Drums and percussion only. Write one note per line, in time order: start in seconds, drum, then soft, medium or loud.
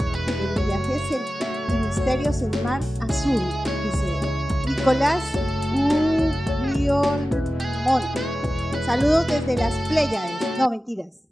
0.00 kick medium
0.00 closed hi-hat medium
0.14 closed hi-hat soft
0.28 snare loud
0.28 closed hi-hat medium
0.42 snare soft
0.56 kick loud
0.56 closed hi-hat medium
0.70 closed hi-hat medium
0.84 closed hi-hat medium
0.98 closed hi-hat soft
1.12 closed hi-hat medium
1.27 closed hi-hat soft
1.41 snare medium
1.41 closed hi-hat medium
1.54 closed hi-hat soft
1.69 kick medium
1.69 closed hi-hat medium
1.83 closed hi-hat soft
1.97 kick medium
1.97 closed hi-hat medium
2.11 closed hi-hat soft
2.25 kick medium
2.25 closed hi-hat medium
2.39 closed hi-hat soft
2.53 snare loud
2.53 closed hi-hat medium
2.67 snare soft
2.67 closed hi-hat soft
2.81 open hi-hat medium
2.96 closed hi-hat soft
3.09 kick loud
3.09 closed hi-hat medium
3.23 closed hi-hat soft
3.37 closed hi-hat medium
3.51 closed hi-hat soft
3.65 snare medium
3.65 closed hi-hat medium
3.94 kick medium
3.94 closed hi-hat medium
4.08 closed hi-hat soft
4.22 closed hi-hat medium
4.49 kick medium
4.49 closed hi-hat medium
4.64 closed hi-hat soft
4.78 snare loud
4.78 closed hi-hat medium
4.92 snare soft
5.06 closed hi-hat medium
5.20 closed hi-hat medium
5.34 kick loud
5.34 closed hi-hat medium
5.48 closed hi-hat soft
5.62 closed hi-hat medium
5.77 closed hi-hat soft
5.90 snare medium
5.90 closed hi-hat medium
6.18 kick medium
6.18 closed hi-hat medium
6.33 closed hi-hat soft
6.47 kick medium
6.47 closed hi-hat medium
6.74 kick medium
6.74 closed hi-hat medium
6.89 closed hi-hat soft
7.03 snare loud
7.03 closed hi-hat medium
7.18 snare soft
7.31 kick loud
7.31 closed hi-hat medium
7.46 closed hi-hat soft
7.60 closed hi-hat medium
7.73 closed hi-hat soft
7.88 closed hi-hat medium
8.02 closed hi-hat medium
8.16 snare medium
8.16 closed hi-hat medium
8.44 kick medium
8.44 closed hi-hat medium
8.59 closed hi-hat soft
8.73 closed hi-hat medium
9.01 kick medium
9.01 closed hi-hat medium
9.15 closed hi-hat soft
9.28 snare loud
9.28 closed hi-hat medium
9.43 snare soft
9.57 kick loud
9.57 closed hi-hat medium
9.71 closed hi-hat soft
9.85 closed hi-hat medium
9.99 closed hi-hat soft
10.13 closed hi-hat medium
10.28 closed hi-hat soft
10.41 snare medium
10.41 closed hi-hat medium
10.55 closed hi-hat soft